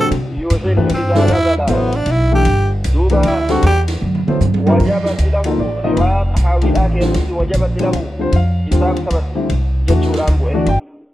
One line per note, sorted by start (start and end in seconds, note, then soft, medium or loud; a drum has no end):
0.00 0.10 A#2 medium
0.00 0.10 D3 medium
0.00 0.10 G3 medium
0.00 0.11 C4 medium
0.00 0.11 F#4 medium
0.00 0.11 A4 medium
0.00 0.08 A4 medium
0.11 0.35 C3 medium
0.11 ride medium
0.37 muted upright bass stroke soft
0.50 0.64 G#2 medium
0.50 hi-hat pedal medium
0.50 ride medium
0.64 0.76 G2 medium
0.76 0.89 E2 medium
0.76 0.88 E3 medium
0.76 0.88 A3 medium
0.76 0.89 D4 medium
0.76 0.89 G4 medium
0.76 0.89 B4 medium
0.89 1.27 G2 medium
0.89 ride medium
0.94 1.19 C4 medium
1.15 1.27 D3 medium
1.15 1.27 G3 medium
1.15 1.28 C4 medium
1.15 1.34 D4 medium
1.15 1.28 F#4 medium
1.15 1.28 A4 medium
1.15 snare medium
1.28 1.66 E2 medium
1.28 ride medium
1.33 1.56 E4 loud
1.57 1.73 G3 soft
1.67 2.05 A1 medium
1.67 1.91 F#3 medium
1.67 1.91 B3 medium
1.67 1.91 E4 medium
1.67 1.91 A4 medium
1.67 1.91 C5 medium
1.67 hi-hat pedal medium
1.67 ride medium
1.73 1.97 B3 medium
1.92 2.13 D4 medium
1.92 ride soft
2.06 2.44 B1 medium
2.06 ride medium
2.11 2.34 E4 medium
2.31 2.44 E3 medium
2.31 2.44 A3 medium
2.31 2.45 D4 medium
2.31 2.45 G4 medium
2.31 2.70 G4 medium
2.31 2.45 A4 medium
2.45 2.83 G1 medium
2.45 ride medium
2.84 3.23 C2 medium
2.84 hi-hat pedal medium
2.84 ride medium
3.10 3.22 E3 medium
3.10 3.23 A3 medium
3.10 3.23 D4 medium
3.10 3.23 G4 medium
3.10 3.23 B4 medium
3.10 ride soft
3.23 3.62 D2 medium
3.23 ride medium
3.27 3.52 E4 medium
3.49 3.61 D3 medium
3.49 3.62 G3 medium
3.49 3.62 C4 medium
3.49 3.62 F#4 medium
3.49 3.64 F#4 medium
3.49 3.62 A4 medium
3.49 snare soft
3.49 ride soft
3.62 4.01 E2 medium
3.62 ride medium
3.67 3.81 G4 loud
3.88 snare soft
3.88 ride medium
4.01 4.26 F#2 medium
4.01 mid tom soft
4.15 mid tom medium
4.27 4.40 F#3 medium
4.27 4.40 B3 medium
4.27 4.40 E4 medium
4.27 4.40 A4 medium
4.27 4.40 C5 medium
4.27 muted upright bass stroke soft
4.27 mid tom medium
4.40 4.79 G2 medium
4.40 hi-hat pedal medium
4.40 high tom medium
4.54 high tom medium
4.66 4.79 D3 medium
4.66 4.79 G3 medium
4.66 4.79 C4 medium
4.66 4.79 F4 medium
4.66 4.80 A#4 medium
4.66 high tom medium
4.80 5.18 F2 medium
4.80 kick medium
4.80 crash medium
5.05 snare soft
5.18 5.57 D2 medium
5.18 hi-hat pedal medium
5.18 ride medium
5.44 5.57 F3 medium
5.44 5.57 A#3 medium
5.44 5.57 D#4 medium
5.44 5.58 A4 medium
5.44 ride medium
5.58 5.96 A1 medium
5.58 5.84 D5 medium
5.84 5.96 C3 medium
5.84 5.96 F3 medium
5.84 5.97 A#3 medium
5.84 5.97 D#4 medium
5.84 5.97 D#5 medium
5.97 6.35 F1 medium
5.97 6.59 F5 medium
5.97 ride medium
6.36 6.74 C2 medium
6.36 hi-hat pedal medium
6.36 ride medium
6.61 6.74 D#3 medium
6.61 6.74 A3 medium
6.61 6.75 D4 medium
6.61 6.75 G4 medium
6.61 ride soft
6.75 7.14 A1 medium
6.75 ride medium
7.01 7.13 D3 medium
7.01 7.14 G3 medium
7.01 7.14 C4 medium
7.01 7.14 F4 medium
7.01 snare medium
7.14 7.53 D2 medium
7.14 snare soft
7.14 ride medium
7.40 kick soft
7.54 7.92 A#1 medium
7.54 hi-hat pedal medium
7.54 ride medium
7.79 7.92 D3 medium
7.79 7.92 G3 medium
7.79 7.92 C4 medium
7.79 7.92 F4 medium
7.79 ride soft
7.93 8.31 D2 medium
7.93 ride medium
8.19 8.31 D3 medium
8.19 8.31 G3 medium
8.19 8.31 C4 medium
8.19 8.32 F4 medium
8.19 8.33 C5 medium
8.32 8.70 F2 medium
8.32 8.94 F5 medium
8.32 ride medium
8.71 9.09 D#2 medium
8.71 8.94 D3 medium
8.71 8.94 G3 medium
8.71 8.94 C4 medium
8.71 8.95 F4 medium
8.71 hi-hat pedal soft
8.71 ride medium
8.96 ride soft
9.10 9.48 D2 medium
9.10 ride medium
9.35 9.48 D3 medium
9.35 9.48 G3 medium
9.35 9.48 C4 medium
9.35 9.48 E4 medium
9.50 9.87 C2 medium
9.50 ride medium
9.88 10.26 E2 medium
9.88 10.11 E3 medium
9.88 10.12 A3 medium
9.88 10.12 D4 medium
9.88 10.12 F#4 medium
9.88 hi-hat pedal soft
9.88 ride medium
10.02 snare soft
10.14 snare soft
10.14 ride soft
10.27 10.65 D2 medium
10.27 ride medium
10.54 10.66 E3 medium
10.54 10.66 A3 medium
10.54 10.66 D4 medium
10.54 10.66 F#4 medium
10.54 10.68 D5 medium
10.66 10.80 G1 medium
10.66 10.80 G5 medium
10.66 ride soft